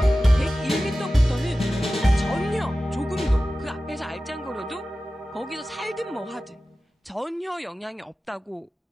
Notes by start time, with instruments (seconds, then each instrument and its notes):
Already playing: steel-string acoustic guitar D3, tonewheel organ A#3 F4 A#4 D6, upright piano D#5, pedal steel guitar F5
0.02 upright piano G4, kick, ride
0.24 upright bass D#2, steel-string acoustic guitar D#3, tonewheel organ D#4 G4 A#4 D#5, pedal steel guitar A#4 D5 G5, kick, ride
0.46 pedal steel guitar D#5, ride
0.69 steel-string acoustic guitar G3 A#3 D#4 G4, snare, ride
0.92 ride
1.14 upright bass A#1, steel-string acoustic guitar A#2, kick, ride
1.37 ride
1.59 steel-string acoustic guitar G3 A#3 D#4 G4, snare
1.71 snare
1.81 steel-string acoustic guitar D#4 G4, snare
1.93 snare
2.03 upright bass D#2, steel-string acoustic guitar D#3 G3 A#3 D#4 G4, tonewheel organ G4 A#4 D#5, pedal steel guitar A#4 D#5 G5, upright piano G5, kick, crash
3.16 snare
3.27 kick